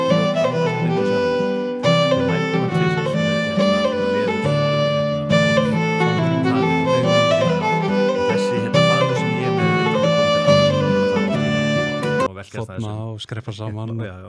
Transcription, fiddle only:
0.00 0.12 C5 medium
0.10 0.35 D5 medium
0.36 0.46 E5 medium
0.44 0.53 C5 medium
0.53 0.68 B4 medium
0.66 0.89 A4 medium
0.89 0.99 G4 medium
0.97 1.67 B4 medium
1.83 2.13 D5 loud
2.11 2.21 C5 medium
2.19 2.30 B4 medium
2.28 2.55 A4 medium
2.54 2.70 G4 medium
2.70 2.99 F#4 medium
2.98 3.07 A4 medium
3.06 3.14 C5 medium
3.15 3.55 D5 medium
3.58 3.86 D5 loud
3.85 3.94 C5 medium
3.92 4.29 B4 medium
4.28 4.47 A4 medium
4.45 5.14 D5 medium
5.31 5.58 D5 loud
5.57 5.66 C5 medium
5.65 5.73 B4 medium
5.74 6.01 A4 medium
6.00 6.20 F#4 medium
6.19 6.43 E4 medium
6.45 6.52 F#4 medium
6.54 6.64 G4 medium
6.62 6.86 A4 medium
6.87 7.02 C5 medium
7.05 7.32 D5 loud
7.31 7.42 E5 medium
7.41 7.51 C5 medium
7.49 7.60 B4 medium
7.62 7.81 A4 medium
7.82 7.89 G4 medium
7.90 8.10 B4 medium
8.09 8.16 C5 medium
8.15 8.31 B4 medium
8.29 8.35 A4 medium
8.34 8.59 B4 medium
8.74 9.02 D5 loud
9.01 9.11 C5 medium
9.09 9.18 B4 medium
9.16 9.42 A4 loud
9.42 9.60 G4 medium
9.58 9.87 F#4 loud
9.86 9.96 A4 medium
9.95 10.05 C5 medium
10.03 10.45 D5 loud
10.46 10.71 D5 loud
10.72 10.82 C5 medium
10.80 11.17 B4 medium
11.16 11.28 A4 medium
11.29 11.36 E5 medium
11.35 12.03 D5 medium
12.04 12.21 B4 medium
12.20 12.26 C5 medium

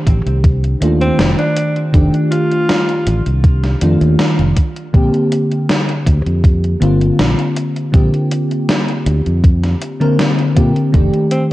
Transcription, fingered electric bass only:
0.07 0.21 A1 loud
0.26 0.74 C2 medium
0.82 1.10 D#2 medium
1.19 1.33 F1 medium
1.94 2.08 F1 loud
3.07 3.21 A1 loud
3.26 3.74 C2 medium
3.82 3.96 F2 medium
4.01 4.14 D#2 loud
4.39 4.52 F1 loud
4.94 5.08 A#1 loud
6.06 6.21 D2 loud
6.26 6.74 F2 medium
6.82 7.10 G1 loud
7.19 7.33 A#1 loud
7.94 8.08 A#1 loud
9.06 9.21 D2 loud
9.26 9.74 F2 medium
10.56 10.71 A#2 loud
10.94 11.08 F1 loud

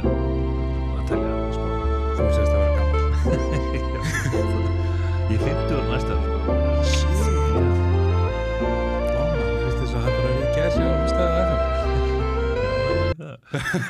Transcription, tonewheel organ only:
4.32 5.39 F3 soft
4.32 5.39 C4 soft
4.32 6.45 E5 soft
5.39 6.46 G3 medium
5.39 6.46 C#4 soft
6.47 8.60 F3 soft
6.47 8.60 C4 soft
6.47 7.54 D4 soft
7.54 8.61 D#4 soft
8.61 10.74 F3 soft
8.61 12.86 A#3 soft
8.61 10.74 D4 soft
10.77 12.89 E3 soft
10.77 13.13 C4 soft
10.77 12.89 G4 medium
12.90 13.13 F3 soft
12.90 13.13 A4 medium
12.90 13.13 E5 soft

